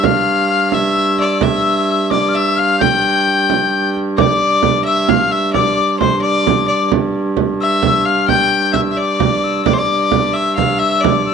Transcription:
Already playing: G2
0.04 F5 F6, frame drum
0.27 frame drum
0.49 F6
0.72 E5 E6, frame drum
0.95 E6, frame drum
1.18 D5, frame drum
1.41 E5 E6, frame drum
1.87 E6
2.10 D5 D6, frame drum
2.29 F6
2.34 E5 E6, frame drum
2.56 F5 F6, frame drum
2.79 G5 G6, frame drum
3.27 frame drum
3.50 frame drum
3.96 frame drum
4.17 G2 D5 D6, frame drum
4.40 frame drum
4.63 frame drum
4.85 E5 E6
5.08 F5 F6, frame drum
5.31 E5 E6, frame drum
5.53 D5 D6, frame drum
5.76 D6, frame drum
5.99 C5 C6, frame drum
6.21 D5 D6
6.47 frame drum
6.68 D5
6.92 frame drum
7.15 frame drum
7.37 frame drum
7.61 E5 E6
7.83 frame drum
8.05 F5 F6
8.28 G5 G6, frame drum
8.52 frame drum
8.73 E5 E6, frame drum
8.92 E5
8.97 D5 D6, frame drum
9.20 frame drum
9.44 E6, frame drum
9.65 G2 D5 D6, frame drum
9.74 C5
9.79 D5 D6
9.89 frame drum
10.12 frame drum
10.33 E5 E6
10.56 F5, frame drum
10.79 E5 E6
11.00 D5 D6, frame drum
11.26 E6, frame drum

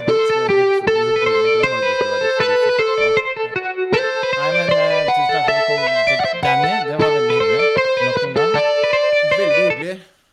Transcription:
Already playing: D5
0.09 A4 C5
0.30 A4
0.49 G4
0.87 A4
1.16 B4
1.26 C5
1.45 D5
1.63 C5
1.83 B4
2.02 C5
2.21 A4
2.40 A4 B4
2.69 B4
2.79 A4 C5
2.98 D5
3.17 C5
3.37 A4
3.56 F#4
3.93 A4 C5
4.23 B4
4.33 C5
4.52 D5
4.69 C5 D5
4.90 B4
5.08 F#5
5.29 A4
5.48 A4 E5
5.78 B4
5.87 C5
6.07 D5
6.20 F#5
6.25 C5 E5
6.43 B4 F#5
6.64 A4
7.00 A4
7.30 B4
7.40 C5
7.59 D5
7.77 C5
7.97 B4
8.17 B4
8.36 A4
8.54 A4 D5
8.84 B4
8.93 C5
9.12 D5
9.32 C5
9.50 B4
9.70 A4

